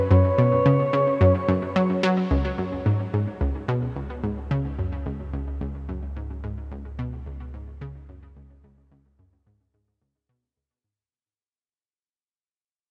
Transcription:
0.00 0.12 B4 loud
0.11 0.31 F#2 medium
0.11 2.03 C#5 loud
0.38 0.58 B2 medium
0.66 0.86 C#3 medium
0.93 1.05 C#3 medium
1.21 1.33 F#2 medium
1.48 1.74 F#2 medium
1.76 2.02 F#3 medium
2.03 2.23 F#3 loud
2.31 11.09 C#2 medium
2.31 2.51 C#2 medium
2.58 2.78 F#2 medium
2.86 3.06 G#2 medium
3.14 3.26 G#2 medium
3.41 3.53 C#2 medium
3.68 3.89 B2 loud
3.96 4.08 C#2 medium
4.24 4.44 G#2 medium
4.51 4.71 C#3 loud
4.79 4.99 F#2 medium
5.06 5.26 C#2 medium
5.34 5.60 C#2 medium
5.61 5.81 C#2 medium
5.89 6.09 F#2 medium
6.16 6.36 G#2 medium
6.44 6.56 G#2 medium
6.71 6.83 C#2 medium
6.99 7.19 B2 medium
7.26 7.38 C#2 medium
7.54 7.74 G#2 medium
7.81 8.01 C#3 medium
8.09 8.29 F#2 medium
8.36 8.56 C#2 medium
8.64 8.90 C#2 medium
8.91 9.12 C#2 medium
9.19 9.39 F#2 medium
9.46 9.67 G#2 medium
9.74 9.86 G#2 medium
10.02 10.14 C#2 medium
10.29 10.49 B2 medium
10.57 10.69 C#2 medium
10.84 11.04 G#2 medium

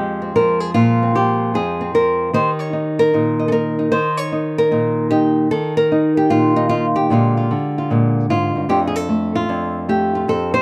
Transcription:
0.00 0.74 F2 medium
0.00 0.35 F3 medium
0.00 2.34 G#3 soft
0.00 0.21 C4 soft
0.00 0.34 G4 medium
0.22 1.02 C4 soft
0.36 1.14 F3 soft
0.36 0.60 A#4 medium
0.60 0.74 G#4 medium
0.74 1.54 A#2 medium
0.74 1.14 F4 medium
1.03 1.80 C4 soft
1.15 1.94 F3 medium
1.15 1.54 G4 medium
1.54 2.33 F2 medium
1.54 1.94 G#4 medium
1.81 2.34 C4 soft
1.94 2.33 F3 soft
1.94 2.34 A#4 medium
2.33 3.93 D#3 medium
2.33 2.73 D#4 soft
2.33 2.99 G4 soft
2.33 2.49 C5 medium
2.59 3.39 C#5 medium
2.73 3.14 D#4 medium
2.99 3.48 A#4 medium
3.13 3.93 A#2 medium
3.13 3.51 D#4 soft
3.39 3.91 D#5 soft
3.48 3.78 D#4 medium
3.48 3.52 A4 medium
3.52 4.32 A#4 medium
3.79 4.20 D#4 soft
3.92 5.51 D#3 medium
3.92 4.17 C5 medium
4.17 4.97 C#5 medium
4.32 4.72 D#4 medium
4.58 5.10 A#4 medium
4.71 5.51 A#2 medium
4.71 5.10 D#4 soft
5.11 5.49 D#4 medium
5.11 5.51 G4 medium
5.51 7.11 D#3 medium
5.51 5.77 A4 medium
5.77 6.17 A#4 medium
5.92 6.55 D#4 medium
6.17 6.71 G4 medium
6.30 7.09 A#2 medium
6.30 6.68 F4 medium
6.56 6.69 D#4 medium
6.69 7.09 D#4 medium
6.69 6.85 F4 medium
6.96 8.68 G4 medium
7.10 7.50 A#2 medium
7.10 7.50 D3 soft
7.10 7.90 G#3 soft
7.10 7.37 F4 soft
7.37 7.78 F4 soft
7.51 8.68 D3 medium
7.78 8.30 F4 soft
7.90 8.30 A#2 medium
7.90 8.70 G#3 soft
8.30 8.55 G#2 medium
8.30 8.69 F4 medium
8.56 8.69 G2 soft
8.69 9.48 F2 medium
8.69 9.09 A3 soft
8.69 9.49 D4 soft
8.69 8.87 F4 soft
8.69 8.79 G4 medium
8.87 8.96 G#4 medium
8.96 9.35 A4 medium
9.09 9.87 A3 medium
9.35 10.14 F4 medium
9.49 10.27 F2 medium
9.49 10.57 D4 soft
9.89 10.26 A3 medium
9.89 10.62 G4 medium
10.15 10.29 F4 soft
10.28 10.62 F2 medium
10.28 10.53 A4 medium
10.54 10.62 C5 medium

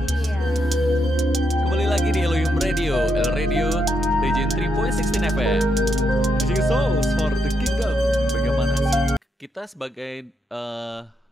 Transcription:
0.00 9.17 G6 medium
0.08 2.58 D2 medium
0.08 2.58 D3 medium
0.08 2.58 C4 medium
0.08 5.10 F4 medium
0.08 closed hi-hat medium
0.24 closed hi-hat soft
0.40 1.05 B4 medium
0.56 closed hi-hat soft
0.72 closed hi-hat medium
1.03 1.34 C5 medium
1.19 closed hi-hat medium
1.35 1.99 G5 loud
1.35 closed hi-hat medium
1.50 closed hi-hat soft
1.98 2.45 F5 loud
1.98 closed hi-hat medium
2.14 closed hi-hat soft
2.45 closed hi-hat soft
2.61 5.10 F1 medium
2.61 5.11 D#3 medium
2.61 7.62 G#3 medium
2.61 closed hi-hat medium
2.77 closed hi-hat soft
2.93 3.52 D#5 loud
3.08 closed hi-hat soft
3.24 closed hi-hat medium
3.56 3.89 F5 loud
3.72 closed hi-hat soft
3.87 4.52 A#5 loud
3.87 closed hi-hat medium
4.03 closed hi-hat soft
4.51 4.98 G#5 loud
4.51 closed hi-hat medium
4.98 closed hi-hat soft
5.03 closed hi-hat soft
5.08 closed hi-hat soft
5.14 7.63 G#1 medium
5.14 7.64 C3 medium
5.14 7.64 G4 medium
5.14 closed hi-hat medium
5.24 closed hi-hat soft
5.29 closed hi-hat soft
5.45 6.04 A#4 medium
5.61 closed hi-hat soft
5.77 closed hi-hat medium
5.87 closed hi-hat medium
5.93 closed hi-hat soft
5.98 closed hi-hat soft
6.08 6.41 C5 medium
6.24 closed hi-hat soft
6.40 7.35 D#5 loud
6.40 closed hi-hat medium
6.56 closed hi-hat soft
7.03 closed hi-hat medium
7.19 closed hi-hat soft
7.50 closed hi-hat soft
7.66 9.17 A#1 medium
7.66 9.17 C#3 medium
7.66 9.17 A#3 medium
7.66 9.17 G#4 medium
7.66 8.82 C#5 loud
7.66 closed hi-hat medium
7.82 closed hi-hat soft
8.14 closed hi-hat soft
8.29 closed hi-hat medium
8.77 closed hi-hat soft
8.86 8.94 G5 medium
8.93 9.17 F5 loud
8.93 closed hi-hat medium
9.08 closed hi-hat soft

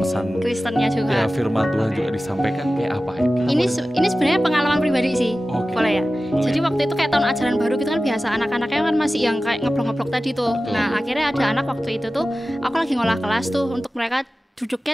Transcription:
0.00 1.53 F#2 medium
0.00 0.60 C#5 medium
0.35 0.99 A#4 medium
0.76 1.19 C#3 medium
0.76 1.40 F#5 medium
1.03 1.45 C#4 soft
1.17 1.81 A#4 medium
1.57 1.99 C#3 soft
1.57 2.21 C#5 medium
1.57 3.14 C#6 soft
1.57 3.15 F#6 soft
1.63 3.17 A#6 soft
1.97 2.61 A#4 medium
2.38 2.80 C#3 soft
2.38 3.02 F#5 medium
2.64 3.07 C#4 soft
2.77 3.17 A#4 medium
3.19 4.71 B2 medium
3.19 3.81 D#5 medium
3.57 4.20 B4 medium
3.97 4.38 F#3 medium
3.97 4.59 F#5 medium
4.22 4.64 D#4 medium
4.36 4.98 B4 medium
4.75 5.17 F#3 medium
4.75 5.38 D#5 medium
5.14 5.77 B4 medium
5.53 5.95 F#3 medium
5.53 6.16 F#5 medium
5.79 6.21 D#4 medium
5.92 6.31 B4 medium
6.32 7.89 C#3 medium
6.32 6.95 D#5 medium
6.71 7.35 G#4 medium
7.12 7.55 G#3 medium
7.12 7.77 F5 medium
7.40 7.83 D#4 medium
7.52 8.18 G#4 medium
7.93 8.37 G#3 soft
7.93 8.59 D#5 medium
8.34 9.00 G#4 medium
8.75 9.21 G#3 soft
8.75 9.43 F5 medium
9.04 9.50 D#4 soft
9.19 9.61 G#4 soft
9.62 11.30 C#3 medium
9.62 10.30 C#5 soft
10.05 10.73 A#4 soft
10.46 10.93 A#3 soft
10.46 11.16 F5 medium
10.77 11.22 C#4 soft
10.90 11.59 A#4 soft
11.34 13.00 C#3 soft
11.34 12.02 C#5 soft
11.34 13.00 C#6 soft
11.34 13.02 F6 soft
11.40 13.03 A#6 soft
11.78 12.45 A#4 soft
12.19 12.65 A#3 soft
12.19 12.88 F5 soft
12.48 12.93 C#4 soft
12.61 13.03 A#4 soft
13.04 13.84 F#2 medium
13.04 13.70 C#5 soft
13.45 13.84 A#4 soft

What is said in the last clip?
pesan Kristennya juga. ya firman Tuhan Oke. juga disampaikan kayak apa ya? Kita ini mau se- ini sebenarnya pengalaman pribadi sih Oke. boleh ya Boleh. jadi waktu itu kayak tahun ajaran baru gitu kan biasa anak-anaknya kan masih yang kayak ngeblok-ngeblok tadi tuh Betul. nah akhirnya ada anak waktu itu tuh aku lagi ngolah kelas tuh untuk mereka duduknya